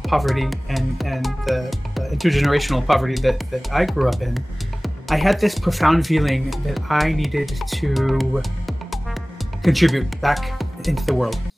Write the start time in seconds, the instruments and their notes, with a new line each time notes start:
0.04 kick, percussion blips
0.17 analog synth bass C2, synth arpeggio sound F3
0.28 synth arpeggio sound C3, muted trumpet D#4, kick, closed hi-hat, mid tom
0.41 analog synth bass G#1, muted trumpet D#4, percussion blips
0.52 synth arpeggio sound F3, finger snap, kick
0.65 analog synth bass F1, synth arpeggio sound C3
0.76 analog synth bass F1, closed hi-hat, mid tom, percussion blips
0.89 synth arpeggio sound F3
1.00 synth arpeggio sound C3, kick
1.13 percussion blips
1.24 analog synth bass F1, synth arpeggio sound F3, muted trumpet G#4, closed hi-hat, percussion blips
1.37 analog synth bass F1, synth arpeggio sound C3, muted trumpet G#4
1.48 finger snap, kick, percussion blips
1.61 synth arpeggio sound F3
1.72 analog synth bass F1, synth arpeggio sound C3, kick, closed hi-hat, mid tom
1.85 mid tom, percussion blips
1.96 synth arpeggio sound F3, kick
2.09 analog synth bass C2, synth arpeggio sound C3
2.21 closed hi-hat, percussion blips
2.33 analog synth bass G#1, synth arpeggio sound F3, mid tom
2.44 synth arpeggio sound C3, finger snap, kick
2.57 analog synth bass F1, percussion blips
2.68 analog synth bass F1, synth arpeggio sound F3, closed hi-hat
2.81 synth arpeggio sound C3
2.92 kick, percussion blips
3.05 synth arpeggio sound F3
3.16 analog synth bass F1, synth arpeggio sound C3, closed hi-hat
3.29 analog synth bass F1, percussion blips
3.40 synth arpeggio sound F3, finger snap, kick
3.53 synth arpeggio sound C3
3.64 analog synth bass F1, closed hi-hat, percussion blips
3.77 synth arpeggio sound F3
3.88 synth arpeggio sound C3, kick, percussion blips
4.01 analog synth bass C2, percussion blips
4.12 synth arpeggio sound F3, kick, closed hi-hat, mid tom
4.25 analog synth bass G#1, synth arpeggio sound C3
4.36 finger snap, kick, percussion blips
4.49 analog synth bass F1, synth arpeggio sound F3
4.60 analog synth bass F1, synth arpeggio sound C3, closed hi-hat, mid tom
4.73 percussion blips
4.84 synth arpeggio sound F3, kick
4.97 synth arpeggio sound C3
5.08 analog synth bass F1, closed hi-hat, percussion blips
5.21 analog synth bass F1, synth arpeggio sound F3, percussion blips
5.32 synth arpeggio sound C3, finger snap, kick
5.45 percussion blips
5.56 analog synth bass F1, synth arpeggio sound F3, kick, closed hi-hat, mid tom
5.69 synth arpeggio sound C3, mid tom
5.80 kick, percussion blips
5.93 analog synth bass C2, synth arpeggio sound F3
6.05 closed hi-hat
6.17 analog synth bass G#1, synth arpeggio sound G3, mid tom, percussion blips
6.28 synth arpeggio sound C4, finger snap, kick
6.41 analog synth bass F1
6.52 analog synth bass F1, synth arpeggio sound F4, closed hi-hat, percussion blips
6.65 synth arpeggio sound F3
6.76 synth arpeggio sound F3, kick
7.00 analog synth bass F1, synth arpeggio sound F3, closed hi-hat, percussion blips
7.13 analog synth bass F1, synth arpeggio sound F3
7.24 finger snap, kick
7.37 synth arpeggio sound F3, percussion blips
7.48 analog synth bass F1, synth arpeggio sound F3, closed hi-hat
7.61 percussion blips
7.72 synth arpeggio sound F3, kick, percussion blips
7.85 analog synth bass C2, synth arpeggio sound F3
7.96 muted trumpet D#4, kick, closed hi-hat, mid tom
8.09 analog synth bass G#1, synth arpeggio sound F3, muted trumpet D#4, percussion blips
8.20 synth arpeggio sound F3, finger snap, kick
8.33 analog synth bass F1
8.44 analog synth bass F1, synth arpeggio sound F3, closed hi-hat, mid tom, percussion blips
8.57 synth arpeggio sound F3
8.68 kick
8.81 synth arpeggio sound F3, percussion blips
8.92 analog synth bass F1, synth arpeggio sound F3, closed hi-hat, percussion blips
9.05 analog synth bass F1, muted trumpet A#3
9.16 synth arpeggio sound F3, muted trumpet A#3, finger snap, kick, percussion blips
9.29 synth arpeggio sound F3
9.40 analog synth bass F1, kick, closed hi-hat, mid tom
9.53 synth arpeggio sound F3, mid tom, percussion blips
9.64 synth arpeggio sound F3, kick
9.77 analog synth bass C2
9.88 synth arpeggio sound F3, closed hi-hat, percussion blips
10.01 analog synth bass G#1, synth arpeggio sound F3, mid tom
10.12 finger snap, kick
10.25 analog synth bass F1, synth arpeggio sound F3, percussion blips
10.36 analog synth bass F1, synth arpeggio sound F3, muted trumpet C4, closed hi-hat
10.49 muted trumpet C4
10.61 synth arpeggio sound F3, kick, percussion blips
10.73 synth arpeggio sound F3
10.84 analog synth bass F1, closed hi-hat
10.97 analog synth bass F1, synth arpeggio sound F3, percussion blips
11.08 synth arpeggio sound F3, finger snap, kick
11.33 analog synth bass F1, synth arpeggio sound F3, closed hi-hat, percussion blips
11.45 synth arpeggio sound F3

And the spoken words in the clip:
poverty and and the uh, intergenerational poverty that that I grew up in, I had this profound feeling that I needed to contribute back into the world.